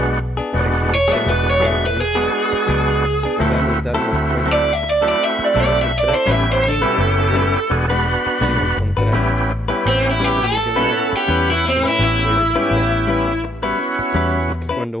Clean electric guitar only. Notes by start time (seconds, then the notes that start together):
0.18 muted clean electric guitar stroke
0.37 B3 D4 G#4
0.72 muted clean electric guitar stroke
0.89 muted clean electric guitar stroke
1.08 F#3 B3 D4 G#4
1.44 muted clean electric guitar stroke
1.60 F#3 B3 D4 G#4
1.80 muted clean electric guitar stroke
1.96 muted clean electric guitar stroke
2.15 F#3 B3 D4 G#4
2.32 muted clean electric guitar stroke
2.52 muted clean electric guitar stroke
2.67 F#3 B3 D4 G#4
3.05 muted clean electric guitar stroke
3.23 B3 D4 G#4
3.40 F#3 C4 E4 A4
3.59 muted clean electric guitar stroke
3.75 muted clean electric guitar stroke
3.95 F#3 C4 E4 A4
4.30 muted clean electric guitar stroke
4.46 F#3 C4 E4 A4
4.66 muted clean electric guitar stroke
4.83 muted clean electric guitar stroke
5.02 F#3 C4 E4 A4
5.19 muted clean electric guitar stroke
5.39 muted clean electric guitar stroke
5.54 F#3 C4 E4 A4
5.90 muted clean electric guitar stroke
6.09 C4 E4 A4
6.26 G3 C#4 E4 B4
6.46 muted clean electric guitar stroke
6.63 muted clean electric guitar stroke
6.82 G3 C#4 E4 B4
7.19 muted clean electric guitar stroke
7.34 G3 C#4 E4 B4
7.54 muted clean electric guitar stroke
7.71 muted clean electric guitar stroke
7.90 G#3 D4 F#4 B4
8.06 muted clean electric guitar stroke
8.26 muted clean electric guitar stroke
8.41 G#3 D4 F#4 B4
8.77 muted clean electric guitar stroke
8.97 D4 F#4 B4
9.13 G3 C#4 E4 B4
9.33 muted clean electric guitar stroke
9.49 muted clean electric guitar stroke
9.68 G3 C#4 E4 B4
10.05 muted clean electric guitar stroke
10.20 G3 C#4 E4 B4
10.40 muted clean electric guitar stroke
10.57 muted clean electric guitar stroke
10.76 G3 C#4 E4 B4
10.92 muted clean electric guitar stroke
11.12 muted clean electric guitar stroke
11.28 G3 C#4 E4 B4
11.64 muted clean electric guitar stroke
11.84 C#4 E4 B4
12.20 muted clean electric guitar stroke
12.36 muted clean electric guitar stroke
12.56 G3 C#4 E4 B4
12.91 muted clean electric guitar stroke
13.07 G3 C#4 E4 B4
13.28 muted clean electric guitar stroke
13.44 muted clean electric guitar stroke
13.63 G3 C#4 E4 B4
13.79 muted clean electric guitar stroke
13.99 muted clean electric guitar stroke
14.14 G3 C#4 E4 B4
14.50 muted clean electric guitar stroke
14.69 C#4 E4 B4